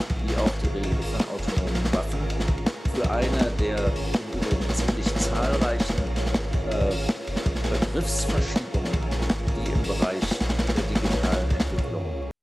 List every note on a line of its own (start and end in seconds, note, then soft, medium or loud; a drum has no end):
0.09 0.45 A#1 medium
0.09 0.35 C#4 loud
0.09 0.35 F4 medium
0.09 0.35 G#4 medium
0.09 0.35 A#4 medium
0.09 0.35 C#5 loud
0.09 kick loud
0.09 ride medium
0.19 ride soft
0.28 snare soft
0.28 ride medium
0.37 1.36 C#4 medium
0.37 1.36 F4 medium
0.37 1.36 G#4 medium
0.37 1.36 A#4 medium
0.37 1.36 C#5 medium
0.37 snare soft
0.46 1.18 G#1 medium
0.46 snare loud
0.46 ride medium
0.56 ride soft
0.64 kick loud
0.64 ride medium
0.83 ride medium
0.92 kick medium
1.02 open hi-hat medium
1.19 snare loud
1.19 ride medium
1.38 1.47 F1 loud
1.38 1.54 C#4 medium
1.38 1.54 F4 medium
1.38 1.54 G#4 medium
1.38 1.54 A#4 medium
1.38 1.54 C#5 medium
1.38 ride medium
1.47 snare medium
1.57 1.92 A#1 medium
1.57 1.82 C#4 loud
1.57 1.82 F4 medium
1.57 1.82 G#4 medium
1.57 1.82 A#4 medium
1.57 1.82 C#5 loud
1.57 kick loud
1.57 ride medium
1.66 snare soft
1.75 snare soft
1.75 ride medium
1.84 2.83 C#4 medium
1.84 2.83 F4 medium
1.84 2.83 G#4 medium
1.84 2.83 A#4 medium
1.84 2.83 C#5 medium
1.84 snare medium
1.93 2.66 G#1 medium
1.93 snare loud
1.93 ride medium
2.11 ride medium
2.30 ride medium
2.40 snare soft
2.48 kick loud
2.48 ride medium
2.58 ride soft
2.66 snare loud
2.66 ride medium
2.85 3.02 C#4 medium
2.85 3.02 F4 medium
2.85 3.02 G#4 medium
2.85 3.02 A#4 medium
2.85 3.02 C#5 medium
2.85 kick medium
2.85 ride medium
2.94 snare soft
3.04 3.39 A#1 loud
3.04 3.29 C#4 loud
3.04 3.30 F4 medium
3.04 3.29 G#4 medium
3.04 3.29 A#4 medium
3.04 3.29 C#5 loud
3.04 kick loud
3.04 ride medium
3.13 ride soft
3.22 snare soft
3.22 ride medium
3.32 4.31 C#4 medium
3.32 4.31 F4 medium
3.32 4.31 G#4 medium
3.32 4.31 A#4 medium
3.32 4.31 C#5 medium
3.32 snare soft
3.39 4.13 G#1 medium
3.39 snare loud
3.39 ride medium
3.50 ride soft
3.58 kick medium
3.58 ride medium
3.77 ride medium
3.87 kick loud
3.96 open hi-hat medium
4.14 snare loud
4.14 ride medium
4.33 4.41 F1 loud
4.33 4.49 C#4 medium
4.33 4.49 F4 medium
4.33 4.49 G#4 medium
4.33 4.49 A#4 medium
4.33 4.49 C#5 medium
4.33 ride medium
4.41 snare medium
4.51 4.87 A#1 loud
4.51 4.76 C#4 loud
4.51 4.76 F4 medium
4.51 4.76 G#4 medium
4.51 4.76 A#4 medium
4.51 4.76 C#5 loud
4.51 kick loud
4.51 ride medium
4.60 snare soft
4.69 snare soft
4.69 ride medium
4.78 5.41 C#4 medium
4.78 5.41 F4 medium
4.78 5.41 G#4 medium
4.78 5.41 A#4 medium
4.78 5.41 C#5 medium
4.78 snare soft
4.87 5.44 G#1 medium
4.87 snare loud
4.87 ride loud
5.05 snare loud
5.05 ride medium
5.15 snare medium
5.15 ride medium
5.20 snare medium
5.20 ride medium
5.24 ride medium
5.34 snare soft
5.42 5.78 A#1 medium
5.42 5.78 C#4 loud
5.42 5.78 F4 medium
5.42 5.78 G#4 medium
5.42 5.78 A#4 medium
5.42 5.78 C#5 loud
5.42 snare soft
5.42 ride medium
5.52 snare soft
5.61 snare loud
5.61 ride medium
5.71 ride soft
5.80 5.96 F1 loud
5.80 5.96 C#4 medium
5.80 5.96 F4 medium
5.80 5.96 G#4 medium
5.80 5.96 A#4 medium
5.80 5.96 C#5 medium
5.80 snare loud
5.80 ride medium
5.88 snare loud
5.88 ride medium
5.97 6.33 A#1 loud
5.97 6.24 C#4 loud
5.97 6.24 F4 medium
5.97 6.24 G#4 medium
5.97 6.24 A#4 medium
5.97 6.24 C#5 loud
5.97 kick loud
5.97 ride medium
6.07 ride soft
6.16 snare soft
6.16 ride medium
6.26 7.25 C#4 medium
6.26 7.25 F4 medium
6.26 7.25 G#4 medium
6.26 7.25 A#4 medium
6.26 7.25 C#5 medium
6.26 snare soft
6.34 7.07 G#1 medium
6.34 snare loud
6.34 ride medium
6.44 ride soft
6.53 kick medium
6.53 ride medium
6.71 ride medium
6.81 kick medium
6.91 open hi-hat medium
7.09 snare loud
7.09 ride medium
7.27 7.35 F1 loud
7.27 7.44 C#4 medium
7.27 7.44 F4 medium
7.27 7.44 G#4 medium
7.27 7.44 A#4 medium
7.27 7.44 C#5 medium
7.27 ride medium
7.36 snare medium
7.45 7.81 A#1 loud
7.45 7.71 C#4 medium
7.45 7.71 F4 medium
7.45 7.71 G#4 medium
7.45 7.71 A#4 medium
7.45 7.71 C#5 loud
7.45 kick loud
7.45 ride medium
7.55 snare soft
7.64 snare soft
7.64 ride medium
7.73 8.72 C#4 medium
7.73 8.72 F4 medium
7.73 8.72 G#4 medium
7.73 8.72 A#4 medium
7.73 8.72 C#5 medium
7.73 snare soft
7.82 8.54 G#1 medium
7.82 snare loud
7.82 ride medium
8.01 ride medium
8.19 ride medium
8.28 snare soft
8.37 kick loud
8.37 ride medium
8.48 ride soft
8.56 snare loud
8.56 ride medium
8.74 8.91 C#4 medium
8.74 8.91 F4 medium
8.74 8.91 G#4 medium
8.74 8.91 A#4 medium
8.74 8.91 C#5 medium
8.74 kick medium
8.74 ride medium
8.84 snare soft
8.93 9.28 A#1 loud
8.93 9.18 C#4 loud
8.93 9.18 F4 medium
8.93 9.18 G#4 medium
8.93 9.18 A#4 medium
8.93 9.18 C#5 loud
8.93 kick loud
8.93 ride medium
9.02 ride soft
9.11 snare soft
9.11 ride medium
9.21 10.19 C#4 medium
9.21 10.19 F4 medium
9.21 10.19 G#4 medium
9.21 10.19 A#4 medium
9.21 10.20 C#5 medium
9.21 snare soft
9.29 10.02 G#1 medium
9.29 snare loud
9.29 ride medium
9.39 ride soft
9.47 kick loud
9.47 ride medium
9.66 ride medium
9.75 kick medium
9.84 open hi-hat medium
10.02 snare loud
10.02 ride loud
10.21 10.30 F1 loud
10.21 10.38 C#4 medium
10.21 10.38 F4 medium
10.21 10.38 G#4 medium
10.21 10.38 A#4 medium
10.21 10.38 C#5 medium
10.21 snare loud
10.21 ride medium
10.31 snare loud
10.31 ride medium
10.40 10.75 A#1 loud
10.40 10.66 C#4 loud
10.40 10.66 F4 medium
10.40 10.66 G#4 medium
10.40 10.66 A#4 medium
10.40 10.66 C#5 loud
10.40 snare loud
10.40 ride medium
10.49 snare medium
10.49 ride medium
10.59 snare medium
10.59 ride medium
10.67 11.67 C#4 medium
10.67 11.67 F4 medium
10.67 11.67 G#4 medium
10.67 11.67 A#4 medium
10.67 11.67 C#5 medium
10.67 snare medium
10.67 ride medium
10.76 11.13 G#1 medium
10.76 snare loud
10.76 ride medium
10.95 snare loud
10.95 ride medium
11.04 snare medium
11.04 ride medium
11.09 snare medium
11.09 ride medium
11.13 11.43 A#1 loud
11.13 snare loud
11.13 ride medium
11.23 snare loud
11.23 ride medium
11.32 snare loud
11.32 ride medium
11.41 11.67 C#2 medium
11.41 ride soft
11.50 kick medium
11.50 ride medium
11.60 snare loud
11.60 ride medium
11.69 11.77 G#1 medium
11.69 11.85 C#4 medium
11.69 11.85 F4 medium
11.69 11.85 G#4 medium
11.69 11.85 A#4 medium
11.69 11.85 C#5 medium
11.69 ride soft
11.78 kick medium
11.78 ride medium
11.87 12.31 C#4 medium
11.87 12.31 F4 medium
11.87 12.31 G#4 medium
11.87 12.31 A#4 medium
11.87 12.31 C#5 loud
11.87 sub drop medium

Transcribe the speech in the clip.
wie auch die Rede von autonomen Waffen für eine der im Übrigen ziemlich zahlreichen äh, Begriffsverschiebungen, die im Bereich der digitalen Entwicklung